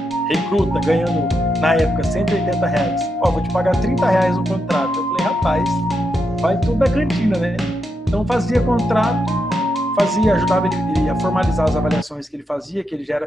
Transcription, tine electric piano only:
0.00 0.22 C#4 medium
0.36 0.53 F4 medium
0.59 0.94 C#4 medium
1.08 1.25 C#4 medium
1.32 1.66 F4 medium
1.80 1.97 D#4 medium
2.04 2.22 F4 medium
2.28 2.63 D#4 medium
2.77 2.94 C#4 medium
3.01 3.36 D#4 medium
3.49 3.66 F4 medium
3.74 4.08 F4 medium
4.21 4.39 C#4 medium
4.46 4.63 D#4 medium
4.70 5.05 C#4 medium
5.18 5.36 F4 medium
5.43 5.78 C#4 medium
5.91 6.08 C#4 medium
6.15 6.49 F4 medium
6.63 6.80 D#4 medium
6.87 7.04 F4 medium
7.11 7.46 D#4 medium
7.59 7.76 C#4 medium
7.83 8.18 D#4 medium
8.31 8.48 F4 medium
8.55 8.90 F4 medium
9.04 9.21 C#4 medium
9.27 9.45 D#4 medium
9.51 9.86 C#4 medium
10.00 10.17 F4 medium
10.24 10.58 C#4 medium
10.72 10.89 C#4 medium
10.96 11.31 F4 medium
11.44 11.61 D#4 medium
11.68 11.85 F4 medium
11.91 12.03 D#4 medium

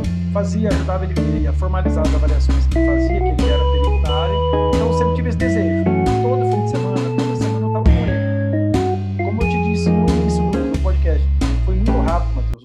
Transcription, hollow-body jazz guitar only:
1.17 1.36 D#3 medium
1.17 1.36 A3 medium
1.17 1.36 D4 medium
1.85 2.04 A3 soft
1.85 2.04 D4 medium
4.53 5.36 D#4 medium
4.53 5.36 G#4 medium
5.86 6.05 E3 medium
5.86 6.05 A3 medium
5.86 6.05 C#4 medium
7.87 8.06 F3 medium
7.87 8.06 D#4 medium
9.86 10.48 F3 medium
9.86 10.49 A#3 medium
9.86 10.49 D#4 medium
10.54 10.73 A#3 medium
10.54 10.73 C#4 soft
10.54 10.73 G#4 medium
10.54 10.73 C5 medium
11.88 12.06 A3 medium
11.88 12.06 C#4 medium
11.88 12.07 G4 medium
11.88 12.07 B4 medium

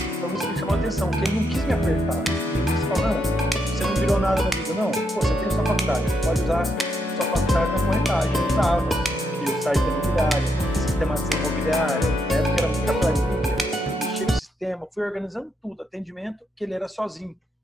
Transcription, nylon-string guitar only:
0.00 0.37 F#4 medium
0.35 0.42 C5 medium
0.43 2.36 B4 medium
2.98 3.55 C#5 loud
3.56 3.83 D5 loud
3.84 4.35 C#5 loud
4.39 4.97 B4 loud
4.96 5.22 A4 medium
5.24 7.18 C#5 medium
7.49 8.02 C5 loud
8.06 8.34 D5 loud
8.35 8.90 C5 loud
8.91 9.49 B4 loud
9.48 9.77 A4 medium
9.76 11.70 C5 medium
12.30 12.87 C#5 loud
12.87 13.40 B4 loud
13.73 14.25 F#5 loud
14.29 14.39 F#5 loud

